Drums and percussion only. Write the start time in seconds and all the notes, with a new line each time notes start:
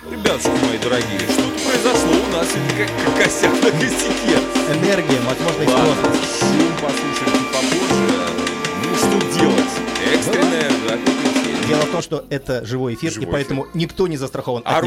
0.26 kick, ride
0.45 ride
0.55 snare
0.63 snare, ride
0.82 kick, ride
0.92 snare
1.01 ride
1.19 ride
1.29 snare
1.38 snare, ride
1.57 open hi-hat
1.67 snare
1.75 kick, ride
1.85 snare
1.95 ride
2.13 snare, ride
2.22 snare
2.31 kick, ride
2.41 snare
2.50 ride
2.69 kick, ride
2.87 ride
2.97 snare
3.06 snare
3.15 ride
3.24 kick, ride
3.43 ride
3.53 snare
3.62 snare, ride
3.80 kick, ride
3.90 snare
3.99 ride
4.10 snare
4.17 ride
4.27 snare
4.36 snare, ride
4.55 snare, ride
4.74 kick, ride
4.83 snare
4.92 ride
5.09 snare, ride
5.20 snare
5.29 kick, ride
5.39 snare
5.48 ride
5.67 snare, ride
5.76 snare, ride
5.86 snare, ride
5.95 snare
6.04 kick, ride
6.14 snare, ride
6.22 kick, ride
6.41 ride
6.51 snare
6.59 snare, ride
6.77 kick, ride
6.88 snare
6.97 ride
7.16 ride
7.26 snare
7.34 snare, ride
7.53 open hi-hat
7.62 snare
7.72 kick, ride
7.81 snare
7.90 ride
8.09 snare, ride
8.19 snare
8.27 kick, ride
8.37 snare
8.47 ride
8.64 kick, ride
8.83 ride
8.93 snare
9.02 snare
9.11 ride
9.21 kick, ride
9.39 ride
9.49 snare
9.58 snare, ride
9.76 kick, ride
9.87 snare
9.95 ride
10.05 snare
10.14 snare, ride
10.33 kick, ride
10.42 snare, ride
10.61 kick, ride
10.70 snare, ride
10.88 kick, ride
11.06 snare, ride
11.17 snare
11.25 snare, ride
11.36 snare, ride
11.44 ride
11.54 snare
11.63 ride
11.73 snare
11.81 kick, ride